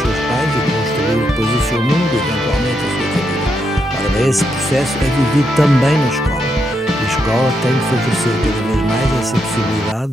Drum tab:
CC |x---------------|----------------|----------------|----------------|
HH |----o---o---o---|o---o---o---o---|o---o---o---o---|o---o---o---o---|
SD |----o-------o---|----o-------o---|----o-------o---|----o----o--o---|
BD |o-------o-o-----|o-----o-o-o-----|o-------o-o---o-|------o-o-o-----|